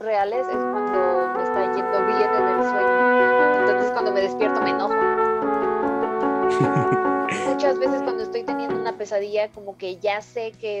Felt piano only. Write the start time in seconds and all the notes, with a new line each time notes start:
0.52 B3
0.93 F#4
1.35 B3
1.56 F#4
1.76 B3
1.97 F#4
2.17 B3
2.38 F#4
2.58 B3
2.78 F#4
2.99 B3
3.19 F#4
3.39 D4
3.60 F#4
3.80 B3
4.00 F#4
4.41 C#4
4.61 C#4
5.01 F#4
5.42 C#4
5.62 F#4
5.83 C#4
6.03 A4
6.23 C#4
6.43 F#4
6.64 C#4
6.84 F#4
7.05 C#4
7.25 F#4
7.46 C#4
7.66 F#4
7.86 C#4
8.07 F#4
8.48 C#4
8.69 F#4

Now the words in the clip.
reales es cuando me está yendo bien en el sueño. Entonces cuando me despierto me enojo. Muchas veces cuando estoy teniendo una pesadilla como que ya sé que